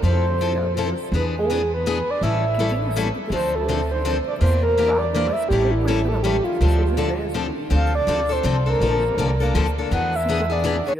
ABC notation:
X:1
M:3/4
L:1/16
Q:"Swing" 1/4=164
K:Dm
V:1 name="Soft synth lead"
c8 z4 | =B2 ^G4 B2 B2 d2 | e8 z4 | c2 A4 c2 c2 d2 |
c2 B4 d2 d2 e2 | G2 E4 A2 G2 F2- | F8 z4 | f2 d4 c4 B2- |
B8- B2 z2 | ^f2 e4 d4 ^c2 |]
V:2 name="Steel-string acoustic guitar"
[F,CEA]2 z2 [F,CEA] z3 [F,CEA] z3 | [E,=B,D^G]2 z2 [E,B,DG] z3 [E,B,DG] z3 | [E,G,^CEA]2 z2 [E,G,CEA] z3 [E,G,CEA] z3 | [D,F,CDA]2 z2 [D,F,CDA] z3 [D,F,CDA] z3 |
[E,B,DG]2 z2 [E,B,DG] z3 [E,B,DG] z3 | [E,G,^CEA]2 z2 [E,G,CEA] z3 [E,G,CEA] z3 | [D,F,CDA]2 z2 [D,F,CDA] z3 [D,F,CDA] z3 | [D,F,CDA]2 z2 [D,F,CDA] z [CDA]2 [D,F,CDA] z [CDA]2 |
[D,F,B,DA]2 z2 [D,F,B,DA] z [B,DA]2 [D,F,B,DA] z [B,DA]2 | [E,=B,D^G]2 z2 [E,B,DG] z [B,DG]2 [E,B,DG] z [B,DG]2 |]
V:3 name="Upright bass" clef=bass
F,,12 | E,,12 | A,,,12 | D,,12 |
E,,12 | A,,,12 | D,,12 | D,,4 D,,4 C,,4 |
B,,,4 C,,4 D,,4 | E,,12 |]